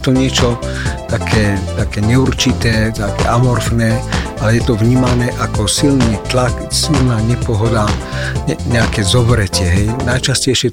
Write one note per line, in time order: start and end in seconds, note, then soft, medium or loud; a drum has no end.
0.00 0.84 C3 medium
0.00 6.44 C4 medium
0.00 0.84 E4 medium
0.00 10.19 G4 medium
0.00 shaker medium
0.15 0.46 C2 medium
0.15 0.42 G3 medium
0.15 0.42 C4 medium
0.15 0.42 E4 medium
0.15 0.42 G4 medium
0.15 0.42 B4 medium
0.15 0.23 C5 medium
0.15 open hi-hat medium
0.15 shaker medium
0.27 shaker medium
0.39 kick loud
0.39 snare loud
0.39 clap loud
0.39 closed hi-hat medium
0.39 shaker medium
0.50 0.77 G3 medium
0.50 0.77 C4 medium
0.50 0.77 E4 medium
0.50 0.77 G4 medium
0.50 0.77 C5 medium
0.50 shaker medium
0.62 0.93 C2 loud
0.62 0.70 D5 medium
0.62 open hi-hat medium
0.62 shaker medium
0.74 shaker medium
0.86 2.71 F3 medium
0.86 1.12 A3 medium
0.86 1.12 C4 medium
0.86 1.12 F4 medium
0.86 1.12 G4 medium
0.86 2.71 A4 medium
0.86 1.12 A4 medium
0.86 kick loud
0.86 closed hi-hat medium
0.86 shaker medium
0.97 1.05 E5 medium
0.97 shaker soft
1.09 1.40 F2 loud
1.09 open hi-hat medium
1.09 shaker medium
1.20 1.38 A3 medium
1.20 1.38 C4 medium
1.20 1.38 F4 medium
1.20 1.38 G4 medium
1.20 1.38 A4 medium
1.20 1.29 E5 medium
1.20 shaker medium
1.32 kick loud
1.32 snare loud
1.32 clap loud
1.32 closed hi-hat medium
1.32 shaker medium
1.44 1.88 A3 medium
1.44 1.88 C4 medium
1.44 1.88 F4 medium
1.44 1.88 G4 medium
1.44 1.88 A4 medium
1.44 1.52 E5 medium
1.44 shaker medium
1.56 1.86 F2 medium
1.56 open hi-hat medium
1.56 shaker medium
1.67 1.83 D5 medium
1.67 shaker medium
1.79 kick loud
1.79 closed hi-hat medium
1.79 shaker medium
1.91 shaker medium
2.03 2.33 F2 medium
2.03 2.29 A3 medium
2.03 2.29 C4 medium
2.03 2.29 F4 medium
2.03 2.29 G4 medium
2.03 2.29 A4 medium
2.03 2.11 C5 medium
2.03 open hi-hat medium
2.03 shaker medium
2.14 shaker medium
2.26 kick loud
2.26 closed hi-hat medium
2.26 high tom medium
2.26 shaker medium
2.37 2.64 A3 loud
2.37 2.64 C4 medium
2.37 2.64 F4 medium
2.37 2.64 G4 medium
2.37 2.64 B4 loud
2.37 shaker medium
2.49 2.80 F2 loud
2.49 mid tom loud
2.49 open hi-hat medium
2.49 shaker medium
2.61 floor tom loud
2.61 shaker medium
2.73 2.99 A3 medium
2.73 6.44 A3 medium
2.73 2.99 C4 medium
2.73 2.99 E4 medium
2.73 2.99 G4 medium
2.73 2.99 A4 medium
2.73 kick loud
2.73 closed hi-hat medium
2.73 shaker medium
2.84 2.92 E5 medium
2.84 shaker soft
2.96 3.27 A1 loud
2.96 open hi-hat medium
2.96 shaker medium
3.08 3.25 A3 medium
3.08 3.26 C4 medium
3.08 3.26 E4 medium
3.08 3.26 G4 medium
3.08 3.26 B4 medium
3.08 3.16 D5 medium
3.08 shaker medium
3.20 kick loud
3.20 snare loud
3.20 clap loud
3.20 closed hi-hat medium
3.20 shaker medium
3.31 3.75 A3 medium
3.31 3.75 C4 medium
3.31 3.75 E4 medium
3.31 3.75 G4 medium
3.31 3.75 B4 medium
3.31 3.40 E5 medium
3.31 shaker medium
3.43 3.74 A1 loud
3.43 open hi-hat medium
3.43 shaker medium
3.55 3.71 E5 medium
3.55 shaker medium
3.66 kick loud
3.66 closed hi-hat medium
3.66 shaker medium
3.78 shaker medium
3.90 4.21 A1 medium
3.90 4.16 A3 medium
3.90 4.16 C4 medium
3.90 4.16 E4 medium
3.90 4.16 G4 medium
3.90 4.17 A4 medium
3.90 3.98 C5 medium
3.90 open hi-hat medium
3.90 shaker medium
4.02 shaker medium
4.13 kick loud
4.13 snare loud
4.13 clap loud
4.13 closed hi-hat medium
4.13 shaker medium
4.25 4.51 A3 medium
4.25 4.52 C4 medium
4.25 4.52 E4 medium
4.25 4.52 G4 medium
4.25 4.52 A4 medium
4.25 shaker medium
4.37 4.68 A1 loud
4.37 4.45 D5 medium
4.37 open hi-hat medium
4.37 shaker medium
4.49 shaker medium
4.60 4.87 A3 medium
4.60 4.87 C4 medium
4.60 4.87 E4 medium
4.60 4.87 G4 medium
4.60 4.87 A4 medium
4.60 kick loud
4.60 closed hi-hat medium
4.60 shaker medium
4.72 4.80 E5 medium
4.72 shaker soft
4.84 5.15 A1 loud
4.84 open hi-hat medium
4.84 shaker medium
4.95 5.13 A3 medium
4.95 5.13 C4 medium
4.95 5.13 E4 medium
4.95 5.13 G4 medium
4.95 5.13 A4 medium
4.95 5.04 E5 medium
4.95 shaker medium
5.07 kick loud
5.07 snare loud
5.07 clap loud
5.07 closed hi-hat medium
5.07 shaker medium
5.19 5.63 A3 medium
5.19 5.63 C4 medium
5.19 5.63 E4 medium
5.19 5.63 G4 medium
5.19 5.63 A4 medium
5.19 5.27 E5 medium
5.19 shaker medium
5.31 5.61 A1 medium
5.31 open hi-hat medium
5.31 shaker medium
5.42 5.50 D5 medium
5.42 shaker medium
5.54 5.70 C5 medium
5.54 kick loud
5.54 closed hi-hat medium
5.54 shaker medium
5.66 shaker medium
5.78 6.08 A1 medium
5.78 6.04 A3 medium
5.78 6.04 C4 medium
5.78 6.04 E4 medium
5.78 6.04 G4 medium
5.78 6.04 A4 medium
5.78 5.86 C5 medium
5.78 open hi-hat medium
5.78 shaker medium
5.90 shaker medium
6.01 6.09 D5 medium
6.01 kick loud
6.01 snare loud
6.01 clap loud
6.01 closed hi-hat medium
6.01 shaker medium
6.13 6.39 A3 medium
6.13 6.39 C4 medium
6.13 6.39 E4 medium
6.13 6.39 G4 medium
6.13 6.39 A4 medium
6.13 shaker medium
6.25 6.55 A1 loud
6.25 6.33 E5 medium
6.25 open hi-hat medium
6.25 shaker medium
6.36 shaker medium
6.48 8.34 C3 medium
6.48 6.74 G3 medium
6.48 6.74 C4 medium
6.48 10.19 C4 medium
6.48 6.74 E4 medium
6.48 8.34 E4 medium
6.48 6.74 G4 medium
6.48 6.74 C5 medium
6.48 kick loud
6.48 closed hi-hat medium
6.48 shaker medium
6.60 6.68 E5 medium
6.60 shaker soft
6.71 7.02 C2 loud
6.71 open hi-hat medium
6.71 shaker medium
6.83 7.01 G3 medium
6.83 7.01 C4 medium
6.83 7.01 E4 medium
6.83 7.01 G4 medium
6.83 7.01 C5 medium
6.83 6.91 D5 medium
6.83 shaker medium
6.95 kick loud
6.95 snare loud
6.95 clap loud
6.95 closed hi-hat medium
6.95 shaker medium
7.06 7.50 G3 medium
7.06 7.50 C4 medium
7.06 7.50 E4 medium
7.06 7.50 G4 medium
7.06 7.51 C5 medium
7.06 7.15 E5 medium
7.06 shaker medium
7.18 7.49 C2 medium
7.18 open hi-hat medium
7.18 shaker medium
7.30 7.46 E5 medium
7.30 shaker medium
7.42 kick loud
7.42 closed hi-hat medium
7.42 shaker medium
7.53 shaker soft
7.65 7.96 C2 medium
7.65 7.91 G3 medium
7.65 7.91 C4 medium
7.65 7.91 E4 medium
7.65 7.91 G4 medium
7.65 7.73 C5 medium
7.65 7.92 C5 medium
7.65 open hi-hat medium
7.65 shaker medium
7.77 shaker medium
7.88 kick loud
7.88 snare loud
7.88 clap loud
7.88 closed hi-hat medium
7.88 shaker medium
8.00 8.26 G3 medium
8.00 8.27 C4 medium
8.00 8.27 E4 medium
8.00 8.27 G4 medium
8.00 8.27 C5 medium
8.00 shaker medium
8.12 8.43 C2 loud
8.12 8.20 D5 medium
8.12 open hi-hat medium
8.12 shaker medium
8.24 shaker medium
8.35 10.21 F3 medium
8.35 8.62 A3 medium
8.35 8.62 C4 medium
8.35 8.62 F4 medium
8.35 8.62 G4 medium
8.35 10.21 A4 medium
8.35 8.62 A4 medium
8.35 kick loud
8.35 closed hi-hat medium
8.35 shaker medium
8.47 8.55 E5 medium
8.47 shaker medium
8.59 8.90 F2 loud
8.59 open hi-hat medium
8.59 shaker medium
8.70 8.88 A3 medium
8.70 8.88 C4 medium
8.70 8.88 F4 medium
8.70 8.88 G4 medium
8.70 8.88 B4 medium
8.70 8.78 E5 medium
8.70 shaker medium
8.82 kick loud
8.82 snare medium
8.82 clap loud
8.82 closed hi-hat medium
8.82 shaker medium
8.94 9.38 A3 medium
8.94 9.38 C4 medium
8.94 9.38 F4 medium
8.94 9.38 G4 medium
8.94 9.38 C5 medium
8.94 9.02 E5 medium
8.94 shaker medium
9.06 9.37 F2 medium
9.06 open hi-hat medium
9.06 shaker medium
9.17 9.33 D5 medium
9.17 shaker medium
9.29 kick loud
9.29 closed hi-hat medium
9.29 shaker medium
9.41 shaker soft
9.53 9.83 F2 medium
9.53 9.79 A3 medium
9.53 9.79 C4 medium
9.53 9.79 F4 medium
9.53 9.79 G4 medium
9.53 9.79 B4 medium
9.53 9.61 C5 medium
9.53 open hi-hat medium
9.53 shaker medium
9.65 shaker medium
9.76 kick loud
9.76 closed hi-hat medium
9.76 high tom medium
9.76 shaker medium
9.88 10.14 A3 loud
9.88 10.14 C4 medium
9.88 10.14 F4 medium
9.88 10.14 G4 medium
9.88 10.14 A4 loud
9.88 shaker medium
10.00 10.15 F2 loud
10.00 mid tom loud
10.00 open hi-hat medium
10.00 shaker medium
10.12 floor tom loud
10.12 shaker medium
10.22 10.52 A2 medium
10.22 10.52 A3 medium
10.22 10.52 C4 medium
10.22 10.52 E4 medium
10.22 10.52 G4 medium
10.22 10.52 C5 medium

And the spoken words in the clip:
to niečo také, také neurčité, také amorfné, ale je to vnímané ako silný tlak, silná nepohoda, ne, nejaké zovretie. Hej. Najčastejšie